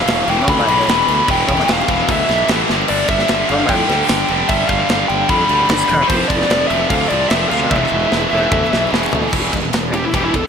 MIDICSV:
0, 0, Header, 1, 6, 480
1, 0, Start_track
1, 0, Tempo, 402414
1, 1532, Time_signature, 4, 2, 24, 8
1, 12487, End_track
2, 0, Start_track
2, 0, Title_t, "Lead electric guitar"
2, 0, Program_c, 0, 29
2, 0, Note_on_c, 0, 77, 97
2, 310, Note_off_c, 0, 77, 0
2, 359, Note_on_c, 0, 79, 93
2, 571, Note_off_c, 0, 79, 0
2, 590, Note_on_c, 0, 83, 111
2, 1064, Note_off_c, 0, 83, 0
2, 1078, Note_on_c, 0, 83, 116
2, 1511, Note_off_c, 0, 83, 0
2, 1562, Note_on_c, 0, 79, 98
2, 2039, Note_off_c, 0, 79, 0
2, 2056, Note_on_c, 0, 77, 91
2, 2480, Note_off_c, 0, 77, 0
2, 2517, Note_on_c, 0, 76, 74
2, 2949, Note_off_c, 0, 76, 0
2, 3450, Note_on_c, 0, 74, 89
2, 3671, Note_off_c, 0, 74, 0
2, 3691, Note_on_c, 0, 76, 105
2, 4133, Note_off_c, 0, 76, 0
2, 4170, Note_on_c, 0, 77, 85
2, 4410, Note_on_c, 0, 79, 98
2, 4413, Note_off_c, 0, 77, 0
2, 4862, Note_off_c, 0, 79, 0
2, 4876, Note_on_c, 0, 79, 99
2, 5324, Note_off_c, 0, 79, 0
2, 5352, Note_on_c, 0, 76, 101
2, 5580, Note_off_c, 0, 76, 0
2, 5585, Note_on_c, 0, 77, 106
2, 6063, Note_on_c, 0, 79, 109
2, 6087, Note_off_c, 0, 77, 0
2, 6315, Note_on_c, 0, 83, 104
2, 6319, Note_off_c, 0, 79, 0
2, 6763, Note_off_c, 0, 83, 0
2, 6801, Note_on_c, 0, 83, 119
2, 7246, Note_off_c, 0, 83, 0
2, 7247, Note_on_c, 0, 72, 103
2, 7485, Note_off_c, 0, 72, 0
2, 7490, Note_on_c, 0, 74, 106
2, 7950, Note_off_c, 0, 74, 0
2, 7961, Note_on_c, 0, 76, 98
2, 8202, Note_off_c, 0, 76, 0
2, 8229, Note_on_c, 0, 77, 81
2, 8452, Note_off_c, 0, 77, 0
2, 8457, Note_on_c, 0, 74, 89
2, 8691, Note_off_c, 0, 74, 0
2, 8697, Note_on_c, 0, 76, 106
2, 8929, Note_off_c, 0, 76, 0
2, 8934, Note_on_c, 0, 77, 93
2, 9194, Note_off_c, 0, 77, 0
2, 9199, Note_on_c, 0, 76, 86
2, 10597, Note_off_c, 0, 76, 0
2, 11862, Note_on_c, 0, 67, 82
2, 11975, Note_off_c, 0, 67, 0
2, 11996, Note_on_c, 0, 64, 83
2, 12102, Note_off_c, 0, 64, 0
2, 12106, Note_on_c, 0, 67, 76
2, 12218, Note_off_c, 0, 67, 0
2, 12226, Note_on_c, 0, 64, 74
2, 12339, Note_off_c, 0, 64, 0
2, 12355, Note_on_c, 0, 69, 80
2, 12464, Note_off_c, 0, 69, 0
2, 12487, End_track
3, 0, Start_track
3, 0, Title_t, "Distorted electric guitar"
3, 0, Program_c, 1, 30
3, 800, Note_on_c, 1, 52, 69
3, 821, Note_on_c, 1, 47, 69
3, 839, Note_on_c, 1, 40, 65
3, 1027, Note_off_c, 1, 40, 0
3, 1032, Note_off_c, 1, 52, 0
3, 1042, Note_off_c, 1, 47, 0
3, 2712, Note_on_c, 1, 52, 75
3, 2731, Note_on_c, 1, 47, 70
3, 2749, Note_on_c, 1, 40, 60
3, 2945, Note_off_c, 1, 52, 0
3, 2946, Note_off_c, 1, 40, 0
3, 2954, Note_off_c, 1, 47, 0
3, 4387, Note_on_c, 1, 43, 77
3, 4415, Note_on_c, 1, 50, 96
3, 4434, Note_on_c, 1, 55, 93
3, 4610, Note_off_c, 1, 55, 0
3, 4620, Note_off_c, 1, 43, 0
3, 4632, Note_off_c, 1, 50, 0
3, 6312, Note_on_c, 1, 43, 90
3, 6333, Note_on_c, 1, 50, 80
3, 6355, Note_on_c, 1, 55, 85
3, 6539, Note_off_c, 1, 55, 0
3, 6541, Note_off_c, 1, 43, 0
3, 6552, Note_off_c, 1, 50, 0
3, 8454, Note_on_c, 1, 53, 85
3, 8478, Note_on_c, 1, 48, 71
3, 8493, Note_on_c, 1, 41, 69
3, 8675, Note_off_c, 1, 41, 0
3, 8692, Note_off_c, 1, 53, 0
3, 8704, Note_off_c, 1, 48, 0
3, 10398, Note_on_c, 1, 52, 70
3, 10422, Note_on_c, 1, 47, 65
3, 10439, Note_on_c, 1, 40, 61
3, 10611, Note_off_c, 1, 40, 0
3, 10628, Note_off_c, 1, 52, 0
3, 10632, Note_off_c, 1, 47, 0
3, 12487, End_track
4, 0, Start_track
4, 0, Title_t, "Distorted electric guitar"
4, 0, Program_c, 2, 30
4, 0, Note_on_c, 2, 40, 83
4, 0, Note_on_c, 2, 47, 100
4, 0, Note_on_c, 2, 52, 110
4, 322, Note_off_c, 2, 47, 0
4, 324, Note_off_c, 2, 52, 0
4, 329, Note_on_c, 2, 52, 83
4, 351, Note_on_c, 2, 47, 79
4, 360, Note_off_c, 2, 40, 0
4, 365, Note_on_c, 2, 40, 71
4, 1035, Note_off_c, 2, 52, 0
4, 1039, Note_off_c, 2, 40, 0
4, 1046, Note_off_c, 2, 47, 0
4, 1053, Note_on_c, 2, 40, 80
4, 1073, Note_on_c, 2, 47, 81
4, 1090, Note_on_c, 2, 52, 93
4, 1517, Note_off_c, 2, 40, 0
4, 1527, Note_off_c, 2, 47, 0
4, 1536, Note_off_c, 2, 52, 0
4, 1536, Note_on_c, 2, 40, 96
4, 1553, Note_on_c, 2, 47, 102
4, 1568, Note_on_c, 2, 52, 105
4, 2235, Note_off_c, 2, 52, 0
4, 2237, Note_off_c, 2, 40, 0
4, 2246, Note_off_c, 2, 47, 0
4, 2249, Note_on_c, 2, 52, 77
4, 2268, Note_on_c, 2, 47, 80
4, 2286, Note_on_c, 2, 40, 77
4, 2949, Note_off_c, 2, 40, 0
4, 2953, Note_off_c, 2, 52, 0
4, 2962, Note_off_c, 2, 47, 0
4, 2963, Note_on_c, 2, 40, 72
4, 2988, Note_on_c, 2, 47, 73
4, 3005, Note_on_c, 2, 52, 86
4, 3190, Note_off_c, 2, 40, 0
4, 3202, Note_off_c, 2, 47, 0
4, 3211, Note_off_c, 2, 52, 0
4, 3214, Note_on_c, 2, 43, 88
4, 3235, Note_on_c, 2, 50, 96
4, 3251, Note_on_c, 2, 55, 99
4, 3918, Note_off_c, 2, 43, 0
4, 3923, Note_on_c, 2, 43, 74
4, 3924, Note_off_c, 2, 50, 0
4, 3949, Note_on_c, 2, 50, 87
4, 3957, Note_off_c, 2, 55, 0
4, 3962, Note_on_c, 2, 55, 83
4, 4628, Note_off_c, 2, 43, 0
4, 4629, Note_off_c, 2, 55, 0
4, 4641, Note_off_c, 2, 50, 0
4, 4644, Note_on_c, 2, 55, 86
4, 4664, Note_on_c, 2, 50, 87
4, 4682, Note_on_c, 2, 43, 75
4, 5099, Note_off_c, 2, 43, 0
4, 5108, Note_off_c, 2, 55, 0
4, 5113, Note_on_c, 2, 43, 91
4, 5118, Note_off_c, 2, 50, 0
4, 5131, Note_on_c, 2, 50, 102
4, 5148, Note_on_c, 2, 55, 105
4, 5816, Note_off_c, 2, 43, 0
4, 5830, Note_on_c, 2, 43, 84
4, 5831, Note_off_c, 2, 50, 0
4, 5839, Note_off_c, 2, 55, 0
4, 5847, Note_on_c, 2, 50, 91
4, 5865, Note_on_c, 2, 55, 97
4, 6539, Note_off_c, 2, 55, 0
4, 6540, Note_off_c, 2, 43, 0
4, 6549, Note_off_c, 2, 50, 0
4, 6553, Note_on_c, 2, 55, 90
4, 6570, Note_on_c, 2, 50, 91
4, 6593, Note_on_c, 2, 43, 70
4, 7022, Note_off_c, 2, 55, 0
4, 7030, Note_off_c, 2, 50, 0
4, 7041, Note_off_c, 2, 43, 0
4, 7257, Note_on_c, 2, 41, 98
4, 7277, Note_on_c, 2, 48, 104
4, 7297, Note_on_c, 2, 53, 106
4, 7972, Note_off_c, 2, 53, 0
4, 7974, Note_off_c, 2, 41, 0
4, 7983, Note_off_c, 2, 48, 0
4, 7986, Note_on_c, 2, 53, 91
4, 8006, Note_on_c, 2, 48, 88
4, 8021, Note_on_c, 2, 41, 68
4, 8695, Note_off_c, 2, 41, 0
4, 8698, Note_off_c, 2, 53, 0
4, 8708, Note_off_c, 2, 48, 0
4, 8710, Note_on_c, 2, 41, 72
4, 8732, Note_on_c, 2, 48, 81
4, 8745, Note_on_c, 2, 53, 77
4, 9181, Note_off_c, 2, 41, 0
4, 9191, Note_on_c, 2, 40, 94
4, 9192, Note_off_c, 2, 48, 0
4, 9198, Note_off_c, 2, 53, 0
4, 9206, Note_on_c, 2, 47, 101
4, 9228, Note_on_c, 2, 52, 102
4, 9899, Note_off_c, 2, 52, 0
4, 9903, Note_off_c, 2, 40, 0
4, 9910, Note_off_c, 2, 47, 0
4, 9913, Note_on_c, 2, 52, 97
4, 9938, Note_on_c, 2, 47, 80
4, 9954, Note_on_c, 2, 40, 72
4, 10625, Note_off_c, 2, 40, 0
4, 10626, Note_off_c, 2, 52, 0
4, 10639, Note_off_c, 2, 47, 0
4, 10639, Note_on_c, 2, 40, 79
4, 10656, Note_on_c, 2, 47, 81
4, 10675, Note_on_c, 2, 52, 87
4, 11110, Note_off_c, 2, 40, 0
4, 11119, Note_off_c, 2, 47, 0
4, 11123, Note_on_c, 2, 40, 93
4, 11124, Note_off_c, 2, 52, 0
4, 11132, Note_on_c, 2, 47, 84
4, 11138, Note_on_c, 2, 52, 99
4, 11352, Note_off_c, 2, 40, 0
4, 11357, Note_off_c, 2, 47, 0
4, 11360, Note_off_c, 2, 52, 0
4, 11369, Note_on_c, 2, 47, 59
4, 11370, Note_on_c, 2, 40, 54
4, 11473, Note_off_c, 2, 47, 0
4, 11480, Note_off_c, 2, 40, 0
4, 11487, Note_on_c, 2, 47, 82
4, 11494, Note_on_c, 2, 40, 66
4, 11589, Note_off_c, 2, 40, 0
4, 11593, Note_off_c, 2, 47, 0
4, 11604, Note_on_c, 2, 40, 68
4, 11608, Note_on_c, 2, 47, 82
4, 11825, Note_off_c, 2, 40, 0
4, 11827, Note_off_c, 2, 47, 0
4, 11843, Note_on_c, 2, 47, 73
4, 11849, Note_on_c, 2, 40, 58
4, 11961, Note_off_c, 2, 47, 0
4, 11967, Note_off_c, 2, 40, 0
4, 11975, Note_on_c, 2, 47, 72
4, 11981, Note_on_c, 2, 40, 53
4, 12080, Note_off_c, 2, 40, 0
4, 12085, Note_off_c, 2, 47, 0
4, 12094, Note_on_c, 2, 40, 65
4, 12100, Note_on_c, 2, 47, 72
4, 12110, Note_on_c, 2, 52, 91
4, 12322, Note_off_c, 2, 40, 0
4, 12325, Note_off_c, 2, 47, 0
4, 12330, Note_off_c, 2, 52, 0
4, 12339, Note_on_c, 2, 40, 65
4, 12340, Note_on_c, 2, 47, 80
4, 12434, Note_off_c, 2, 40, 0
4, 12434, Note_off_c, 2, 47, 0
4, 12448, Note_on_c, 2, 40, 64
4, 12448, Note_on_c, 2, 47, 76
4, 12487, Note_off_c, 2, 40, 0
4, 12487, Note_off_c, 2, 47, 0
4, 12487, End_track
5, 0, Start_track
5, 0, Title_t, "Fingered electric bass"
5, 0, Program_c, 3, 33
5, 90, Note_on_c, 3, 28, 92
5, 242, Note_off_c, 3, 28, 0
5, 330, Note_on_c, 3, 28, 101
5, 482, Note_off_c, 3, 28, 0
5, 569, Note_on_c, 3, 38, 106
5, 721, Note_off_c, 3, 38, 0
5, 806, Note_on_c, 3, 35, 85
5, 959, Note_off_c, 3, 35, 0
5, 1052, Note_on_c, 3, 28, 98
5, 1203, Note_off_c, 3, 28, 0
5, 1290, Note_on_c, 3, 38, 87
5, 1441, Note_off_c, 3, 38, 0
5, 1532, Note_on_c, 3, 28, 92
5, 1683, Note_off_c, 3, 28, 0
5, 1775, Note_on_c, 3, 28, 99
5, 1924, Note_off_c, 3, 28, 0
5, 2010, Note_on_c, 3, 28, 90
5, 2161, Note_off_c, 3, 28, 0
5, 2247, Note_on_c, 3, 28, 106
5, 2398, Note_off_c, 3, 28, 0
5, 2490, Note_on_c, 3, 38, 95
5, 2640, Note_off_c, 3, 38, 0
5, 2736, Note_on_c, 3, 35, 89
5, 2884, Note_off_c, 3, 35, 0
5, 2975, Note_on_c, 3, 33, 97
5, 3123, Note_off_c, 3, 33, 0
5, 3218, Note_on_c, 3, 31, 83
5, 3365, Note_off_c, 3, 31, 0
5, 3463, Note_on_c, 3, 31, 95
5, 3608, Note_off_c, 3, 31, 0
5, 3684, Note_on_c, 3, 31, 100
5, 3835, Note_off_c, 3, 31, 0
5, 3935, Note_on_c, 3, 31, 86
5, 4083, Note_off_c, 3, 31, 0
5, 4174, Note_on_c, 3, 31, 99
5, 4322, Note_off_c, 3, 31, 0
5, 4403, Note_on_c, 3, 41, 88
5, 4554, Note_off_c, 3, 41, 0
5, 4645, Note_on_c, 3, 38, 80
5, 4795, Note_off_c, 3, 38, 0
5, 4889, Note_on_c, 3, 31, 92
5, 5038, Note_off_c, 3, 31, 0
5, 5122, Note_on_c, 3, 29, 88
5, 5273, Note_off_c, 3, 29, 0
5, 5363, Note_on_c, 3, 31, 96
5, 5513, Note_off_c, 3, 31, 0
5, 5598, Note_on_c, 3, 31, 90
5, 5750, Note_off_c, 3, 31, 0
5, 5835, Note_on_c, 3, 31, 91
5, 5988, Note_off_c, 3, 31, 0
5, 6084, Note_on_c, 3, 31, 97
5, 6234, Note_off_c, 3, 31, 0
5, 6312, Note_on_c, 3, 41, 89
5, 6465, Note_off_c, 3, 41, 0
5, 6554, Note_on_c, 3, 38, 92
5, 6707, Note_off_c, 3, 38, 0
5, 6790, Note_on_c, 3, 31, 97
5, 6944, Note_off_c, 3, 31, 0
5, 7029, Note_on_c, 3, 28, 91
5, 7183, Note_off_c, 3, 28, 0
5, 7273, Note_on_c, 3, 29, 96
5, 7426, Note_off_c, 3, 29, 0
5, 7513, Note_on_c, 3, 29, 99
5, 7666, Note_off_c, 3, 29, 0
5, 7755, Note_on_c, 3, 29, 86
5, 7907, Note_off_c, 3, 29, 0
5, 8001, Note_on_c, 3, 29, 99
5, 8152, Note_off_c, 3, 29, 0
5, 8236, Note_on_c, 3, 38, 108
5, 8388, Note_off_c, 3, 38, 0
5, 8484, Note_on_c, 3, 36, 88
5, 8634, Note_off_c, 3, 36, 0
5, 8719, Note_on_c, 3, 29, 99
5, 8871, Note_off_c, 3, 29, 0
5, 8962, Note_on_c, 3, 38, 87
5, 9113, Note_off_c, 3, 38, 0
5, 9202, Note_on_c, 3, 28, 86
5, 9352, Note_off_c, 3, 28, 0
5, 9444, Note_on_c, 3, 28, 96
5, 9595, Note_off_c, 3, 28, 0
5, 9690, Note_on_c, 3, 28, 88
5, 9839, Note_off_c, 3, 28, 0
5, 9933, Note_on_c, 3, 28, 94
5, 10081, Note_off_c, 3, 28, 0
5, 10161, Note_on_c, 3, 38, 95
5, 10313, Note_off_c, 3, 38, 0
5, 10410, Note_on_c, 3, 35, 77
5, 10560, Note_off_c, 3, 35, 0
5, 10649, Note_on_c, 3, 28, 91
5, 10800, Note_off_c, 3, 28, 0
5, 10894, Note_on_c, 3, 38, 86
5, 11044, Note_off_c, 3, 38, 0
5, 11127, Note_on_c, 3, 28, 84
5, 11316, Note_off_c, 3, 28, 0
5, 11371, Note_on_c, 3, 28, 85
5, 11559, Note_off_c, 3, 28, 0
5, 11616, Note_on_c, 3, 28, 72
5, 11992, Note_off_c, 3, 28, 0
5, 12092, Note_on_c, 3, 28, 95
5, 12282, Note_off_c, 3, 28, 0
5, 12335, Note_on_c, 3, 28, 75
5, 12487, Note_off_c, 3, 28, 0
5, 12487, End_track
6, 0, Start_track
6, 0, Title_t, "Drums"
6, 90, Note_on_c, 9, 49, 88
6, 103, Note_on_c, 9, 38, 112
6, 209, Note_off_c, 9, 49, 0
6, 222, Note_off_c, 9, 38, 0
6, 330, Note_on_c, 9, 49, 67
6, 449, Note_off_c, 9, 49, 0
6, 569, Note_on_c, 9, 49, 87
6, 571, Note_on_c, 9, 36, 122
6, 688, Note_off_c, 9, 49, 0
6, 691, Note_off_c, 9, 36, 0
6, 814, Note_on_c, 9, 49, 75
6, 934, Note_off_c, 9, 49, 0
6, 1056, Note_on_c, 9, 49, 84
6, 1069, Note_on_c, 9, 38, 110
6, 1175, Note_off_c, 9, 49, 0
6, 1188, Note_off_c, 9, 38, 0
6, 1291, Note_on_c, 9, 49, 64
6, 1410, Note_off_c, 9, 49, 0
6, 1532, Note_on_c, 9, 36, 117
6, 1532, Note_on_c, 9, 49, 90
6, 1651, Note_off_c, 9, 36, 0
6, 1652, Note_off_c, 9, 49, 0
6, 1772, Note_on_c, 9, 36, 92
6, 1775, Note_on_c, 9, 49, 62
6, 1892, Note_off_c, 9, 36, 0
6, 1895, Note_off_c, 9, 49, 0
6, 1905, Note_on_c, 9, 38, 33
6, 2005, Note_on_c, 9, 49, 83
6, 2018, Note_off_c, 9, 38, 0
6, 2018, Note_on_c, 9, 38, 110
6, 2124, Note_off_c, 9, 49, 0
6, 2138, Note_off_c, 9, 38, 0
6, 2244, Note_on_c, 9, 49, 70
6, 2248, Note_on_c, 9, 36, 89
6, 2363, Note_off_c, 9, 49, 0
6, 2367, Note_off_c, 9, 36, 0
6, 2485, Note_on_c, 9, 49, 99
6, 2489, Note_on_c, 9, 36, 122
6, 2604, Note_off_c, 9, 49, 0
6, 2608, Note_off_c, 9, 36, 0
6, 2727, Note_on_c, 9, 49, 67
6, 2740, Note_on_c, 9, 38, 32
6, 2847, Note_off_c, 9, 49, 0
6, 2860, Note_off_c, 9, 38, 0
6, 2961, Note_on_c, 9, 49, 93
6, 2975, Note_on_c, 9, 38, 110
6, 3081, Note_off_c, 9, 49, 0
6, 3094, Note_off_c, 9, 38, 0
6, 3214, Note_on_c, 9, 38, 70
6, 3333, Note_off_c, 9, 38, 0
6, 3436, Note_on_c, 9, 49, 107
6, 3555, Note_off_c, 9, 49, 0
6, 3671, Note_on_c, 9, 49, 70
6, 3682, Note_on_c, 9, 36, 95
6, 3790, Note_off_c, 9, 49, 0
6, 3801, Note_off_c, 9, 36, 0
6, 3805, Note_on_c, 9, 38, 39
6, 3914, Note_on_c, 9, 49, 91
6, 3925, Note_off_c, 9, 38, 0
6, 3927, Note_on_c, 9, 38, 109
6, 4034, Note_off_c, 9, 49, 0
6, 4047, Note_off_c, 9, 38, 0
6, 4160, Note_on_c, 9, 49, 68
6, 4280, Note_off_c, 9, 49, 0
6, 4395, Note_on_c, 9, 49, 91
6, 4401, Note_on_c, 9, 36, 120
6, 4514, Note_off_c, 9, 49, 0
6, 4520, Note_off_c, 9, 36, 0
6, 4642, Note_on_c, 9, 49, 70
6, 4655, Note_on_c, 9, 38, 36
6, 4761, Note_off_c, 9, 49, 0
6, 4774, Note_off_c, 9, 38, 0
6, 4870, Note_on_c, 9, 49, 88
6, 4883, Note_on_c, 9, 38, 124
6, 4990, Note_off_c, 9, 49, 0
6, 5003, Note_off_c, 9, 38, 0
6, 5109, Note_on_c, 9, 49, 64
6, 5229, Note_off_c, 9, 49, 0
6, 5351, Note_on_c, 9, 49, 100
6, 5360, Note_on_c, 9, 36, 127
6, 5470, Note_off_c, 9, 49, 0
6, 5479, Note_off_c, 9, 36, 0
6, 5588, Note_on_c, 9, 49, 59
6, 5597, Note_on_c, 9, 36, 96
6, 5707, Note_off_c, 9, 49, 0
6, 5716, Note_off_c, 9, 36, 0
6, 5830, Note_on_c, 9, 49, 69
6, 5843, Note_on_c, 9, 38, 121
6, 5949, Note_off_c, 9, 49, 0
6, 5962, Note_off_c, 9, 38, 0
6, 6076, Note_on_c, 9, 49, 57
6, 6196, Note_off_c, 9, 49, 0
6, 6307, Note_on_c, 9, 49, 80
6, 6313, Note_on_c, 9, 36, 121
6, 6426, Note_off_c, 9, 49, 0
6, 6432, Note_off_c, 9, 36, 0
6, 6550, Note_on_c, 9, 49, 70
6, 6669, Note_off_c, 9, 49, 0
6, 6784, Note_on_c, 9, 49, 93
6, 6797, Note_on_c, 9, 38, 121
6, 6903, Note_off_c, 9, 49, 0
6, 6916, Note_off_c, 9, 38, 0
6, 7029, Note_on_c, 9, 49, 65
6, 7149, Note_off_c, 9, 49, 0
6, 7273, Note_on_c, 9, 36, 122
6, 7274, Note_on_c, 9, 49, 101
6, 7392, Note_off_c, 9, 36, 0
6, 7393, Note_off_c, 9, 49, 0
6, 7515, Note_on_c, 9, 36, 96
6, 7523, Note_on_c, 9, 49, 76
6, 7635, Note_off_c, 9, 36, 0
6, 7642, Note_off_c, 9, 49, 0
6, 7653, Note_on_c, 9, 38, 37
6, 7753, Note_on_c, 9, 49, 77
6, 7766, Note_off_c, 9, 38, 0
6, 7766, Note_on_c, 9, 38, 112
6, 7872, Note_off_c, 9, 49, 0
6, 7885, Note_off_c, 9, 38, 0
6, 7993, Note_on_c, 9, 49, 67
6, 8113, Note_off_c, 9, 49, 0
6, 8233, Note_on_c, 9, 36, 127
6, 8233, Note_on_c, 9, 49, 88
6, 8352, Note_off_c, 9, 36, 0
6, 8352, Note_off_c, 9, 49, 0
6, 8472, Note_on_c, 9, 49, 68
6, 8591, Note_off_c, 9, 49, 0
6, 8707, Note_on_c, 9, 49, 86
6, 8720, Note_on_c, 9, 38, 109
6, 8826, Note_off_c, 9, 49, 0
6, 8839, Note_off_c, 9, 38, 0
6, 8959, Note_on_c, 9, 49, 68
6, 9078, Note_off_c, 9, 49, 0
6, 9196, Note_on_c, 9, 48, 79
6, 9197, Note_on_c, 9, 36, 127
6, 9315, Note_off_c, 9, 48, 0
6, 9316, Note_off_c, 9, 36, 0
6, 9686, Note_on_c, 9, 38, 73
6, 9805, Note_off_c, 9, 38, 0
6, 10160, Note_on_c, 9, 36, 127
6, 10162, Note_on_c, 9, 45, 95
6, 10279, Note_off_c, 9, 36, 0
6, 10281, Note_off_c, 9, 45, 0
6, 10417, Note_on_c, 9, 38, 81
6, 10536, Note_off_c, 9, 38, 0
6, 10662, Note_on_c, 9, 38, 101
6, 10782, Note_off_c, 9, 38, 0
6, 10888, Note_on_c, 9, 43, 101
6, 11008, Note_off_c, 9, 43, 0
6, 11126, Note_on_c, 9, 57, 125
6, 11128, Note_on_c, 9, 36, 123
6, 11245, Note_off_c, 9, 57, 0
6, 11247, Note_off_c, 9, 36, 0
6, 11369, Note_on_c, 9, 36, 82
6, 11373, Note_on_c, 9, 51, 71
6, 11488, Note_off_c, 9, 36, 0
6, 11492, Note_off_c, 9, 51, 0
6, 11606, Note_on_c, 9, 51, 101
6, 11619, Note_on_c, 9, 38, 96
6, 11725, Note_off_c, 9, 51, 0
6, 11738, Note_off_c, 9, 38, 0
6, 11850, Note_on_c, 9, 51, 80
6, 11969, Note_off_c, 9, 51, 0
6, 12092, Note_on_c, 9, 36, 107
6, 12093, Note_on_c, 9, 51, 92
6, 12212, Note_off_c, 9, 36, 0
6, 12212, Note_off_c, 9, 51, 0
6, 12334, Note_on_c, 9, 36, 85
6, 12334, Note_on_c, 9, 51, 71
6, 12453, Note_off_c, 9, 36, 0
6, 12454, Note_off_c, 9, 51, 0
6, 12487, End_track
0, 0, End_of_file